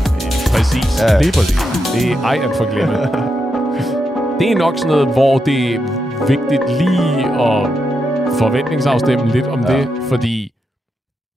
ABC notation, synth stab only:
X:1
M:4/4
L:1/16
Q:"Swing 16ths" 1/4=117
K:Bdor
V:1 name="Synth stab"
[B,CDG]6 [B,CDG] z6 z [B,CDF]2 | [B,CDG]6 [B,CDG]2 [B,CDG]3 [B,CDG]4- [B,CDG] | [B,CDG]6 [B,CDG] z8 z | [B,CDG]6 [B,CDG]2 [B,CDG]3 [B,CDG]4- [B,CDG] |
[B,CDG]6 [B,CDG] z8 z |]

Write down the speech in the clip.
Øh, præcis, ja, lige præcis. Ja. Det er ej at forglemme. det er nok sådan noget, hvor det er vigtigt lige at forventningsafstemme lidt om ja. det, fordi